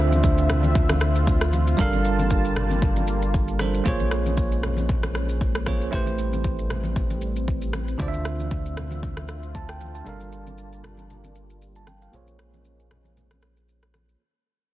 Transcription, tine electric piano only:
0, 0, Header, 1, 2, 480
1, 0, Start_track
1, 0, Tempo, 517241
1, 1659, Time_signature, 4, 2, 24, 8
1, 13672, End_track
2, 0, Start_track
2, 0, Title_t, "Tine electric piano"
2, 0, Program_c, 0, 4
2, 0, Control_c, 0, 64, 127
2, 0, Note_on_c, 0, 50, 78
2, 0, Note_on_c, 0, 62, 71
2, 0, Note_on_c, 0, 65, 71
2, 0, Note_on_c, 0, 72, 73
2, 0, Note_on_c, 0, 76, 84
2, 1613, Note_off_c, 0, 50, 0
2, 1618, Note_off_c, 0, 62, 0
2, 1623, Note_off_c, 0, 65, 0
2, 1628, Note_off_c, 0, 72, 0
2, 1643, Note_on_c, 0, 55, 77
2, 1652, Note_on_c, 0, 62, 72
2, 1662, Note_off_c, 0, 76, 0
2, 1662, Note_on_c, 0, 69, 73
2, 1670, Control_c, 0, 64, 0
2, 1672, Note_on_c, 0, 70, 71
2, 1682, Note_on_c, 0, 77, 90
2, 1844, Control_c, 0, 64, 127
2, 3297, Note_off_c, 0, 55, 0
2, 3302, Note_off_c, 0, 62, 0
2, 3307, Note_off_c, 0, 69, 0
2, 3312, Note_off_c, 0, 70, 0
2, 3317, Note_off_c, 0, 77, 0
2, 3333, Note_on_c, 0, 55, 59
2, 3338, Note_on_c, 0, 62, 55
2, 3343, Note_on_c, 0, 69, 55
2, 3348, Note_on_c, 0, 70, 54
2, 3352, Note_on_c, 0, 72, 66
2, 3563, Note_on_c, 0, 58, 78
2, 3573, Note_on_c, 0, 65, 71
2, 3576, Note_off_c, 0, 55, 0
2, 3578, Note_off_c, 0, 62, 0
2, 3581, Note_off_c, 0, 69, 0
2, 3581, Note_off_c, 0, 72, 0
2, 3583, Note_off_c, 0, 70, 0
2, 3583, Note_on_c, 0, 68, 70
2, 3591, Control_c, 0, 64, 0
2, 3592, Note_on_c, 0, 72, 69
2, 3601, Note_on_c, 0, 73, 89
2, 3757, Control_c, 0, 64, 127
2, 5217, Note_off_c, 0, 58, 0
2, 5222, Note_off_c, 0, 65, 0
2, 5227, Note_off_c, 0, 68, 0
2, 5232, Note_off_c, 0, 72, 0
2, 5237, Note_off_c, 0, 73, 0
2, 5253, Note_on_c, 0, 58, 60
2, 5258, Note_on_c, 0, 65, 51
2, 5262, Note_on_c, 0, 68, 54
2, 5267, Note_on_c, 0, 72, 53
2, 5272, Note_on_c, 0, 73, 64
2, 5484, Note_on_c, 0, 57, 78
2, 5493, Note_on_c, 0, 64, 73
2, 5496, Note_off_c, 0, 58, 0
2, 5498, Note_off_c, 0, 65, 0
2, 5500, Note_off_c, 0, 68, 0
2, 5503, Note_off_c, 0, 72, 0
2, 5504, Note_on_c, 0, 67, 69
2, 5506, Note_off_c, 0, 73, 0
2, 5509, Control_c, 0, 64, 0
2, 5513, Note_on_c, 0, 71, 67
2, 5522, Note_on_c, 0, 72, 88
2, 5688, Control_c, 0, 64, 127
2, 7374, Note_off_c, 0, 57, 0
2, 7379, Note_off_c, 0, 64, 0
2, 7384, Note_off_c, 0, 67, 0
2, 7389, Note_off_c, 0, 71, 0
2, 7393, Note_off_c, 0, 72, 0
2, 7404, Note_on_c, 0, 50, 75
2, 7414, Note_on_c, 0, 62, 71
2, 7423, Note_on_c, 0, 65, 71
2, 7431, Control_c, 0, 64, 0
2, 7433, Note_on_c, 0, 72, 68
2, 7443, Note_on_c, 0, 74, 70
2, 7494, Note_off_c, 0, 74, 0
2, 7500, Note_on_c, 0, 76, 87
2, 7602, Control_c, 0, 64, 127
2, 8864, Note_on_c, 0, 81, 68
2, 8987, Note_off_c, 0, 81, 0
2, 8994, Note_on_c, 0, 79, 72
2, 9220, Note_off_c, 0, 79, 0
2, 9234, Note_on_c, 0, 81, 61
2, 9294, Note_off_c, 0, 50, 0
2, 9299, Note_off_c, 0, 62, 0
2, 9304, Note_off_c, 0, 65, 0
2, 9309, Note_off_c, 0, 72, 0
2, 9322, Note_on_c, 0, 55, 79
2, 9332, Note_on_c, 0, 62, 73
2, 9342, Note_off_c, 0, 76, 0
2, 9342, Note_on_c, 0, 69, 70
2, 9349, Control_c, 0, 64, 0
2, 9351, Note_on_c, 0, 70, 73
2, 9361, Note_on_c, 0, 77, 84
2, 9461, Note_off_c, 0, 81, 0
2, 9491, Control_c, 0, 64, 127
2, 10761, Note_off_c, 0, 77, 0
2, 10914, Note_on_c, 0, 81, 68
2, 11015, Note_off_c, 0, 81, 0
2, 11022, Note_on_c, 0, 79, 73
2, 11146, Note_off_c, 0, 79, 0
2, 11155, Note_on_c, 0, 77, 62
2, 11213, Note_off_c, 0, 55, 0
2, 11218, Note_off_c, 0, 62, 0
2, 11223, Note_off_c, 0, 69, 0
2, 11228, Note_off_c, 0, 70, 0
2, 11244, Note_on_c, 0, 58, 78
2, 11253, Note_on_c, 0, 65, 70
2, 11263, Note_on_c, 0, 68, 70
2, 11270, Control_c, 0, 64, 0
2, 11273, Note_on_c, 0, 72, 68
2, 11283, Note_on_c, 0, 73, 84
2, 11381, Note_off_c, 0, 77, 0
2, 11456, Control_c, 0, 64, 127
2, 13134, Note_off_c, 0, 58, 0
2, 13139, Note_off_c, 0, 65, 0
2, 13144, Note_off_c, 0, 68, 0
2, 13149, Note_off_c, 0, 72, 0
2, 13154, Note_off_c, 0, 73, 0
2, 13190, Control_c, 0, 64, 0
2, 13672, End_track
0, 0, End_of_file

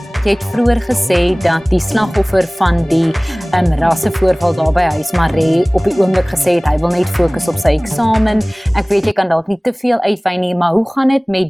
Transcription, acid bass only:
0, 0, Header, 1, 2, 480
1, 0, Start_track
1, 0, Key_signature, -2, "minor"
1, 0, Tempo, 500000
1, 631, Time_signature, 4, 2, 24, 8
1, 8748, End_track
2, 0, Start_track
2, 0, Title_t, "Acid bass"
2, 0, Program_c, 0, 38
2, 151, Note_on_c, 0, 46, 83
2, 190, Note_off_c, 0, 46, 0
2, 391, Note_on_c, 0, 43, 73
2, 490, Note_off_c, 0, 43, 0
2, 511, Note_on_c, 0, 50, 78
2, 550, Note_off_c, 0, 50, 0
2, 871, Note_on_c, 0, 43, 78
2, 992, Note_on_c, 0, 50, 77
2, 1006, Note_off_c, 0, 43, 0
2, 1110, Note_on_c, 0, 48, 79
2, 1125, Note_off_c, 0, 50, 0
2, 1177, Note_off_c, 0, 48, 0
2, 1351, Note_on_c, 0, 43, 79
2, 1417, Note_off_c, 0, 43, 0
2, 1711, Note_on_c, 0, 43, 74
2, 1831, Note_on_c, 0, 50, 76
2, 1846, Note_off_c, 0, 43, 0
2, 1953, Note_on_c, 0, 48, 78
2, 1968, Note_off_c, 0, 50, 0
2, 2018, Note_off_c, 0, 48, 0
2, 2192, Note_on_c, 0, 43, 80
2, 2257, Note_off_c, 0, 43, 0
2, 2551, Note_on_c, 0, 43, 82
2, 2673, Note_on_c, 0, 50, 76
2, 2687, Note_off_c, 0, 43, 0
2, 2792, Note_on_c, 0, 48, 76
2, 2806, Note_off_c, 0, 50, 0
2, 2858, Note_off_c, 0, 48, 0
2, 3032, Note_on_c, 0, 43, 85
2, 3097, Note_off_c, 0, 43, 0
2, 3392, Note_on_c, 0, 43, 75
2, 3510, Note_on_c, 0, 50, 87
2, 3525, Note_off_c, 0, 43, 0
2, 3630, Note_on_c, 0, 48, 77
2, 3645, Note_off_c, 0, 50, 0
2, 3696, Note_off_c, 0, 48, 0
2, 3870, Note_on_c, 0, 43, 76
2, 3936, Note_off_c, 0, 43, 0
2, 4228, Note_on_c, 0, 43, 75
2, 4349, Note_on_c, 0, 50, 79
2, 4363, Note_off_c, 0, 43, 0
2, 4469, Note_on_c, 0, 48, 80
2, 4484, Note_off_c, 0, 50, 0
2, 4536, Note_off_c, 0, 48, 0
2, 4709, Note_on_c, 0, 43, 78
2, 4776, Note_off_c, 0, 43, 0
2, 5071, Note_on_c, 0, 43, 76
2, 5190, Note_on_c, 0, 50, 83
2, 5204, Note_off_c, 0, 43, 0
2, 5311, Note_on_c, 0, 48, 74
2, 5326, Note_off_c, 0, 50, 0
2, 5377, Note_off_c, 0, 48, 0
2, 5551, Note_on_c, 0, 43, 78
2, 5616, Note_off_c, 0, 43, 0
2, 5910, Note_on_c, 0, 43, 83
2, 6033, Note_on_c, 0, 50, 81
2, 6047, Note_off_c, 0, 43, 0
2, 6151, Note_on_c, 0, 48, 74
2, 6165, Note_off_c, 0, 50, 0
2, 6217, Note_off_c, 0, 48, 0
2, 6391, Note_on_c, 0, 43, 80
2, 6457, Note_off_c, 0, 43, 0
2, 6752, Note_on_c, 0, 43, 80
2, 6871, Note_on_c, 0, 50, 84
2, 6885, Note_off_c, 0, 43, 0
2, 6992, Note_on_c, 0, 48, 75
2, 7007, Note_off_c, 0, 50, 0
2, 7057, Note_off_c, 0, 48, 0
2, 7232, Note_on_c, 0, 43, 78
2, 7297, Note_off_c, 0, 43, 0
2, 7591, Note_on_c, 0, 50, 99
2, 7657, Note_off_c, 0, 50, 0
2, 7713, Note_on_c, 0, 43, 76
2, 7777, Note_off_c, 0, 43, 0
2, 7952, Note_on_c, 0, 55, 83
2, 8050, Note_off_c, 0, 55, 0
2, 8071, Note_on_c, 0, 43, 71
2, 8170, Note_off_c, 0, 43, 0
2, 8312, Note_on_c, 0, 43, 84
2, 8378, Note_off_c, 0, 43, 0
2, 8672, Note_on_c, 0, 43, 82
2, 8748, Note_off_c, 0, 43, 0
2, 8748, End_track
0, 0, End_of_file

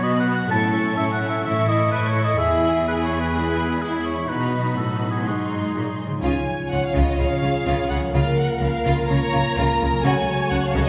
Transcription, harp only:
0, 0, Header, 1, 2, 480
1, 0, Start_track
1, 0, Key_signature, 4, "major"
1, 0, Tempo, 476948
1, 497, Time_signature, 4, 2, 24, 8
1, 6270, Key_signature, -5, "major"
1, 10956, End_track
2, 0, Start_track
2, 0, Title_t, "Harp"
2, 0, Program_c, 0, 46
2, 0, Note_on_c, 0, 47, 50
2, 0, Note_on_c, 0, 54, 37
2, 0, Note_on_c, 0, 59, 44
2, 0, Note_on_c, 0, 71, 32
2, 27, Note_on_c, 0, 66, 41
2, 249, Note_off_c, 0, 71, 0
2, 261, Note_on_c, 0, 71, 32
2, 495, Note_on_c, 0, 45, 46
2, 514, Note_off_c, 0, 47, 0
2, 517, Note_off_c, 0, 54, 0
2, 517, Note_off_c, 0, 59, 0
2, 517, Note_off_c, 0, 71, 0
2, 519, Note_off_c, 0, 66, 0
2, 736, Note_on_c, 0, 57, 41
2, 977, Note_on_c, 0, 73, 37
2, 1214, Note_on_c, 0, 64, 34
2, 1459, Note_on_c, 0, 52, 37
2, 1681, Note_off_c, 0, 57, 0
2, 1693, Note_on_c, 0, 57, 39
2, 1918, Note_off_c, 0, 73, 0
2, 1930, Note_on_c, 0, 73, 36
2, 2159, Note_off_c, 0, 64, 0
2, 2171, Note_on_c, 0, 64, 38
2, 2399, Note_off_c, 0, 52, 0
2, 2412, Note_on_c, 0, 52, 46
2, 2424, Note_off_c, 0, 45, 0
2, 2427, Note_off_c, 0, 73, 0
2, 2428, Note_off_c, 0, 57, 0
2, 2638, Note_off_c, 0, 64, 0
2, 2650, Note_on_c, 0, 64, 39
2, 2889, Note_on_c, 0, 68, 35
2, 3130, Note_on_c, 0, 71, 29
2, 3373, Note_on_c, 0, 56, 34
2, 3597, Note_off_c, 0, 64, 0
2, 3609, Note_on_c, 0, 64, 35
2, 3837, Note_off_c, 0, 68, 0
2, 3849, Note_on_c, 0, 68, 34
2, 4070, Note_off_c, 0, 71, 0
2, 4082, Note_on_c, 0, 71, 28
2, 4326, Note_on_c, 0, 47, 39
2, 4342, Note_off_c, 0, 52, 0
2, 4343, Note_off_c, 0, 64, 0
2, 4344, Note_off_c, 0, 56, 0
2, 4344, Note_off_c, 0, 68, 0
2, 4566, Note_on_c, 0, 54, 30
2, 4800, Note_off_c, 0, 71, 0
2, 4812, Note_on_c, 0, 71, 25
2, 5057, Note_on_c, 0, 63, 23
2, 5302, Note_on_c, 0, 44, 33
2, 5315, Note_off_c, 0, 47, 0
2, 5316, Note_off_c, 0, 71, 0
2, 5547, Note_on_c, 0, 56, 25
2, 5796, Note_on_c, 0, 72, 30
2, 6022, Note_off_c, 0, 63, 0
2, 6034, Note_on_c, 0, 63, 26
2, 6098, Note_on_c, 0, 49, 40
2, 6143, Note_on_c, 0, 53, 33
2, 6188, Note_on_c, 0, 61, 29
2, 6232, Note_on_c, 0, 73, 31
2, 6291, Note_off_c, 0, 54, 0
2, 6292, Note_off_c, 0, 63, 0
2, 6293, Note_off_c, 0, 44, 0
2, 6295, Note_off_c, 0, 72, 0
2, 7995, Note_off_c, 0, 49, 0
2, 8007, Note_on_c, 0, 49, 41
2, 8039, Note_off_c, 0, 53, 0
2, 8051, Note_on_c, 0, 53, 35
2, 8085, Note_off_c, 0, 61, 0
2, 8097, Note_on_c, 0, 61, 34
2, 8140, Note_on_c, 0, 70, 35
2, 8211, Note_off_c, 0, 56, 0
2, 9915, Note_off_c, 0, 49, 0
2, 9927, Note_on_c, 0, 49, 45
2, 9974, Note_on_c, 0, 54, 38
2, 10004, Note_off_c, 0, 61, 0
2, 10016, Note_on_c, 0, 61, 40
2, 10057, Note_off_c, 0, 53, 0
2, 10064, Note_on_c, 0, 69, 40
2, 10102, Note_off_c, 0, 70, 0
2, 10106, Note_off_c, 0, 73, 0
2, 10956, Note_off_c, 0, 49, 0
2, 10956, Note_off_c, 0, 54, 0
2, 10956, Note_off_c, 0, 61, 0
2, 10956, Note_off_c, 0, 69, 0
2, 10956, End_track
0, 0, End_of_file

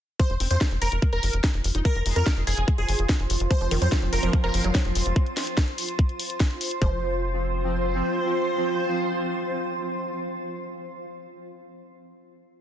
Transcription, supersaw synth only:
0, 0, Header, 1, 2, 480
1, 0, Start_track
1, 0, Tempo, 413793
1, 227, Time_signature, 4, 2, 24, 8
1, 14617, End_track
2, 0, Start_track
2, 0, Title_t, "Supersaw synth"
2, 0, Program_c, 0, 81
2, 228, Note_on_c, 0, 72, 99
2, 395, Note_off_c, 0, 72, 0
2, 587, Note_on_c, 0, 72, 92
2, 755, Note_off_c, 0, 72, 0
2, 947, Note_on_c, 0, 70, 96
2, 1115, Note_off_c, 0, 70, 0
2, 1307, Note_on_c, 0, 70, 96
2, 1531, Note_off_c, 0, 70, 0
2, 2147, Note_on_c, 0, 70, 102
2, 2315, Note_off_c, 0, 70, 0
2, 2507, Note_on_c, 0, 70, 95
2, 2675, Note_off_c, 0, 70, 0
2, 2868, Note_on_c, 0, 68, 96
2, 3035, Note_off_c, 0, 68, 0
2, 3228, Note_on_c, 0, 68, 98
2, 3452, Note_off_c, 0, 68, 0
2, 4068, Note_on_c, 0, 72, 101
2, 4236, Note_off_c, 0, 72, 0
2, 4427, Note_on_c, 0, 72, 97
2, 4595, Note_off_c, 0, 72, 0
2, 4787, Note_on_c, 0, 70, 95
2, 4955, Note_off_c, 0, 70, 0
2, 5147, Note_on_c, 0, 70, 96
2, 5371, Note_off_c, 0, 70, 0
2, 7907, Note_on_c, 0, 72, 110
2, 12313, Note_off_c, 0, 72, 0
2, 14617, End_track
0, 0, End_of_file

